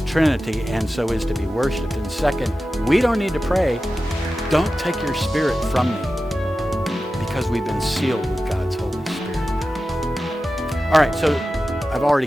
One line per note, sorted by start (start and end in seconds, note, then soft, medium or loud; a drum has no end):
0.00 0.11 F#3 medium
0.00 5.17 E4 medium
0.00 0.77 F#4 medium
0.00 0.77 A4 medium
0.12 0.23 F#1 medium
0.12 0.24 E3 medium
0.12 closed hi-hat medium
0.12 mid tom medium
0.26 0.37 F#2 medium
0.26 0.33 C#4 loud
0.26 kick loud
0.26 closed hi-hat medium
0.39 0.52 A3 medium
0.39 closed hi-hat soft
0.53 0.64 F#1 medium
0.53 0.66 F#3 medium
0.53 closed hi-hat medium
0.53 mid tom medium
0.67 0.78 F#1 loud
0.67 0.79 E3 medium
0.67 closed hi-hat medium
0.80 0.92 E2 loud
0.80 0.88 E4 loud
0.80 5.17 G#4 medium
0.80 5.17 B4 medium
0.80 kick loud
0.80 closed hi-hat medium
0.80 mid tom medium
0.94 1.08 B3 medium
0.94 closed hi-hat soft
1.08 1.20 E1 medium
1.08 1.21 G#3 medium
1.08 closed hi-hat medium
1.08 mid tom medium
1.22 1.33 E1 medium
1.22 1.34 E3 medium
1.22 closed hi-hat medium
1.36 1.47 E2 loud
1.36 1.43 E4 loud
1.36 kick loud
1.36 closed hi-hat medium
1.36 mid tom medium
1.50 1.63 B3 medium
1.63 1.74 E1 loud
1.63 1.76 G#3 medium
1.63 closed hi-hat medium
1.63 mid tom medium
1.77 1.88 E1 loud
1.77 1.89 E3 medium
1.77 closed hi-hat medium
1.91 2.13 E2 medium
1.91 1.98 E4 loud
1.91 kick loud
1.91 closed hi-hat medium
1.91 mid tom medium
2.05 2.18 B3 medium
2.05 closed hi-hat soft
2.18 2.30 E1 medium
2.18 2.31 G#3 medium
2.18 closed hi-hat medium
2.18 mid tom medium
2.32 2.43 E1 medium
2.32 2.44 E3 medium
2.32 closed hi-hat medium
2.46 2.57 E2 medium
2.46 2.53 E4 loud
2.46 kick loud
2.46 closed hi-hat medium
2.46 mid tom medium
2.60 2.73 B3 medium
2.60 closed hi-hat soft
2.73 2.85 E1 medium
2.73 2.86 G#3 medium
2.73 closed hi-hat medium
2.73 mid tom medium
2.87 2.98 E1 loud
2.87 2.99 E3 medium
2.87 closed hi-hat medium
3.01 3.12 E2 medium
3.01 3.08 E4 loud
3.01 kick loud
3.01 closed hi-hat medium
3.01 mid tom medium
3.01 noise sweep medium
3.15 3.28 B3 medium
3.15 closed hi-hat soft
3.15 mid tom medium
3.28 3.40 E1 medium
3.28 3.42 G#3 medium
3.28 closed hi-hat medium
3.28 mid tom medium
3.42 3.53 E1 loud
3.42 3.54 E3 medium
3.42 closed hi-hat medium
3.42 mid tom medium
3.56 3.67 E2 loud
3.56 3.63 E4 loud
3.56 kick loud
3.56 closed hi-hat medium
3.56 mid tom medium
3.70 3.83 B3 medium
3.70 mid tom medium
3.83 3.95 E1 loud
3.83 3.97 G#3 medium
3.83 closed hi-hat medium
3.83 mid tom loud
3.97 4.08 E1 loud
3.97 4.09 E3 medium
3.97 closed hi-hat medium
3.97 mid tom medium
4.11 4.33 E2 medium
4.11 4.18 E4 loud
4.11 kick loud
4.11 closed hi-hat medium
4.11 mid tom loud
4.18 mid tom medium
4.25 4.38 B3 medium
4.25 closed hi-hat soft
4.25 mid tom medium
4.32 mid tom medium
4.38 4.50 E1 medium
4.38 4.52 G#3 medium
4.38 closed hi-hat medium
4.38 mid tom loud
4.45 mid tom medium
4.52 4.64 E1 medium
4.52 4.64 E3 medium
4.52 closed hi-hat medium
4.52 mid tom medium
4.59 mid tom medium
4.66 4.77 E2 loud
4.66 4.73 E4 loud
4.66 5.23 B4 loud
4.66 kick loud
4.66 closed hi-hat medium
4.66 mid tom loud
4.73 mid tom medium
4.80 4.93 B3 medium
4.80 closed hi-hat soft
4.80 mid tom medium
4.87 mid tom medium
4.94 5.05 E1 medium
4.94 5.07 G#3 medium
4.94 closed hi-hat medium
4.94 mid tom loud
5.00 mid tom medium
5.07 5.19 E1 medium
5.07 5.19 E3 medium
5.07 closed hi-hat medium
5.07 mid tom medium
5.14 mid tom medium
5.21 5.32 F#2 medium
5.21 5.33 A3 medium
5.21 12.12 E4 medium
5.21 9.57 F#4 medium
5.21 9.57 A4 medium
5.21 5.64 C#5 loud
5.21 kick loud
5.21 closed hi-hat medium
5.21 crash loud
5.35 5.47 F#3 medium
5.35 snare soft
5.35 closed hi-hat soft
5.49 5.60 F#1 medium
5.49 5.60 E3 loud
5.49 open hi-hat medium
5.62 5.74 F#1 medium
5.62 5.75 A3 medium
5.62 6.05 E5 loud
5.62 closed hi-hat medium
5.76 5.87 F#2 loud
5.76 5.88 A3 medium
5.76 snare loud
5.76 closed hi-hat medium
5.90 6.02 F#3 medium
6.04 6.15 F#1 loud
6.04 6.15 E3 loud
6.04 6.31 D5 loud
6.04 kick loud
6.04 open hi-hat medium
6.17 6.29 F#1 loud
6.17 6.30 A3 medium
6.17 closed hi-hat medium
6.31 6.54 F#2 medium
6.31 6.43 A3 medium
6.31 6.88 C#5 loud
6.31 kick loud
6.31 closed hi-hat medium
6.45 6.57 F#3 medium
6.59 6.70 F#1 medium
6.59 6.71 E3 loud
6.59 open hi-hat medium
6.59 mid tom medium
6.72 6.84 F#1 medium
6.72 6.85 A3 medium
6.72 closed hi-hat medium
6.72 mid tom medium
6.86 6.97 F#2 medium
6.86 6.98 A3 medium
6.86 7.43 B4 loud
6.86 snare loud
6.86 closed hi-hat medium
7.00 7.12 F#3 medium
7.14 7.25 F#1 medium
7.14 7.26 E3 loud
7.14 open hi-hat medium
7.14 mid tom medium
7.27 7.39 F#1 loud
7.27 7.40 A3 medium
7.27 closed hi-hat medium
7.41 7.52 F#2 loud
7.41 7.53 A3 medium
7.41 7.98 A4 loud
7.41 kick loud
7.41 closed hi-hat medium
7.55 7.67 F#3 medium
7.55 closed hi-hat soft
7.69 7.80 F#1 medium
7.69 7.81 E3 loud
7.69 open hi-hat medium
7.69 mid tom medium
7.83 7.94 F#1 medium
7.83 7.95 A3 medium
7.83 closed hi-hat medium
7.96 8.08 F#2 loud
7.96 8.08 A3 medium
7.96 9.07 F#4 medium
7.96 snare loud
7.96 closed hi-hat medium
8.10 8.22 F#3 medium
8.24 8.35 F#1 loud
8.24 8.36 E3 loud
8.24 kick loud
8.24 open hi-hat medium
8.38 8.49 F#1 loud
8.38 8.50 A3 medium
8.38 closed hi-hat medium
8.51 8.74 F#2 medium
8.51 8.63 A3 medium
8.51 kick loud
8.51 closed hi-hat medium
8.65 8.77 F#3 medium
8.79 8.90 F#1 loud
8.79 8.91 E3 loud
8.79 kick medium
8.79 open hi-hat medium
8.93 9.04 F#1 medium
8.93 9.05 A3 medium
8.93 closed hi-hat medium
9.06 9.18 F#2 medium
9.06 9.18 A3 medium
9.06 snare loud
9.06 closed hi-hat medium
9.20 9.32 F#3 medium
9.34 9.45 F#1 medium
9.34 9.46 E3 loud
9.34 9.63 A4 loud
9.34 open hi-hat medium
9.48 9.59 F#1 loud
9.48 9.61 A3 medium
9.48 closed hi-hat medium
9.61 9.73 E2 loud
9.61 9.73 B3 medium
9.61 12.12 G#4 medium
9.61 10.44 B4 loud
9.61 12.12 B4 medium
9.61 kick loud
9.61 closed hi-hat medium
9.75 9.87 G#3 medium
9.75 snare soft
9.75 closed hi-hat soft
9.89 10.00 E1 medium
9.89 10.01 E3 loud
9.89 open hi-hat medium
10.03 10.14 E1 medium
10.03 10.15 B3 medium
10.03 closed hi-hat medium
10.16 10.28 E2 loud
10.16 10.28 B3 medium
10.16 snare loud
10.16 closed hi-hat medium
10.30 10.42 G#3 medium
10.44 10.55 E1 loud
10.44 10.56 E3 loud
10.44 10.70 D5 loud
10.44 kick loud
10.44 open hi-hat medium
10.58 10.69 E1 loud
10.58 10.70 B3 medium
10.58 closed hi-hat medium
10.72 10.94 E2 medium
10.72 10.83 B3 medium
10.72 11.23 E5 loud
10.72 kick loud
10.72 closed hi-hat medium
10.85 10.97 G#3 medium
10.99 11.10 E1 medium
10.99 11.11 E3 loud
10.99 open hi-hat medium
10.99 mid tom medium
11.13 11.24 E1 medium
11.13 11.25 B3 medium
11.13 closed hi-hat medium
11.13 mid tom medium
11.27 11.38 E2 medium
11.27 11.38 B3 medium
11.27 11.83 E5 loud
11.27 snare loud
11.27 closed hi-hat medium
11.40 11.52 G#3 medium
11.54 11.65 E1 medium
11.54 11.66 E3 loud
11.54 open hi-hat medium
11.54 mid tom medium
11.68 11.79 E1 loud
11.68 11.81 B3 medium
11.68 closed hi-hat medium
11.82 11.93 E2 loud
11.82 11.94 B3 medium
11.82 12.12 C#5 loud
11.82 kick loud
11.82 closed hi-hat medium
11.95 12.07 G#3 medium
11.95 closed hi-hat soft
12.09 12.12 E1 medium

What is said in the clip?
Trinity and so is to be worshiped. And second, we don't need to pray, don't take your spirit from me because we've been sealed with God's Holy Spirit now. All right, so I've already